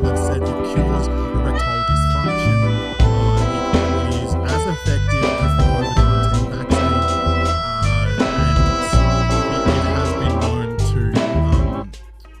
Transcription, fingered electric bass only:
X:1
M:4/4
L:1/16
Q:"Swing 16ths" 1/4=81
K:Ador
V:1 name="Fingered electric bass" clef=bass
E,,3 z B,,,3 B,,,2 z D,,2 z A,,2 z | A,,,3 z E,,3 E,,2 z G,,,2 z D,,2 z | A,,,3 z E,,3 E,,2 z G,,,2 z D,,2 z | ^A,,,3 z E,,3 E,,2 z G,,,2 z ^D,,2 z |]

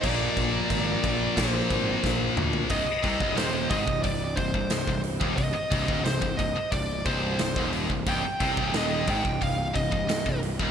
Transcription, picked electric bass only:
X:1
M:4/4
L:1/16
Q:1/4=89
K:Cm
V:1 name="Picked electric bass" clef=bass
B,,,2 B,,,2 A,,,2 B,,,2 B,,,2 A,,,2 B,,,2 D,,2 | C,,, z C,, C,,, E,,,2 A,,, C,,, C,,,2 C,,, C,,, C,,, C,,,2 E,,, | C,,, z C,,, D,,, C,,, C,,, C,,, z C,,,2 C,,,2 C,,, E,,,2 C,,, | C,,, z C,, C,,, E,,,2 A,,, C,,, C,,,2 C,,, C,,, C,,, C,,,2 E,,, |]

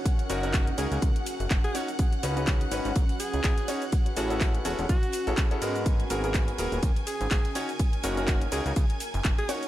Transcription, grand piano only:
X:1
M:4/4
L:1/16
Q:"Swing 16ths" 1/4=124
K:F#mix
V:1 name="Grand piano"
z2 [CDFA] [CDFA]3 [CDFA] z6 z [CDFc] z | z2 [CDFB] [CDFB]3 [CDFB] z6 z [CDFc] z | z2 [CEG=A] [CEGA]3 [CEGA] z4 [CEGA]2 [CEGA] [B,FG^A]2- | [B,FGA]2 [B,FGA] [B,FGA]3 [B,FGA] z6 z [CDFc] z |
z2 [CDFA] [CDFA]3 [CDFA] z6 z [CDFc] z |]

